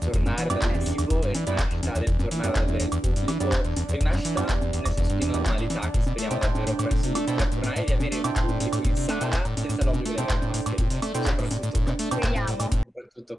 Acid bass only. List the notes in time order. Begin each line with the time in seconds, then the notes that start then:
0.02 E2
0.14 E2
0.26 F#2
0.38 E3
0.50 F#2
0.62 E2
0.74 E2
0.86 E2
0.98 E2
1.10 E2
1.23 G2
1.35 E3
1.47 F#2
1.59 E2
1.71 E2
1.83 E2
1.95 E2
2.07 E2
2.19 F#2
2.31 E3
2.44 F#2
2.56 E2
2.68 E2
2.80 E2
2.92 E2
3.04 E2
3.16 G2
3.28 E3
3.40 F#2
3.52 E2
3.65 E2
3.77 E2
3.89 E2
4.01 E2
4.13 F#2
4.25 E3
4.37 F#2
4.49 E2
4.61 E2
4.73 E2
4.86 E2
4.97 E2
5.10 G2
5.22 E2
5.34 E2
5.46 E3
5.58 A2
5.70 E3
5.82 E2
5.94 A2
6.07 B2
6.18 A3
6.31 B2
6.43 A2
6.55 A2
6.67 A2
6.79 A2
6.91 A2
7.03 C3
7.15 A3
7.27 B2
7.39 A2
7.52 A2
7.64 A2
7.76 A2
7.88 A2
8.00 B2
8.12 A3
8.24 B2
8.36 A2
8.48 A2
8.60 A2
8.73 A2
8.85 A2
8.97 C3
9.09 A3
9.21 B2
9.33 A2
9.45 A2
9.57 A2
9.69 A2
9.81 A2
9.94 B2
10.06 A3
10.18 B2
10.30 A2
10.42 A2
10.54 A2
10.66 A2
10.78 A2
10.90 C3
11.02 A3
11.15 B2
11.27 A2
11.39 A2
11.51 A2
11.63 A2
11.75 A2
11.87 B2
11.99 A3
12.11 B2
12.23 A2
12.36 A2
12.47 A2
12.60 A2
12.72 A2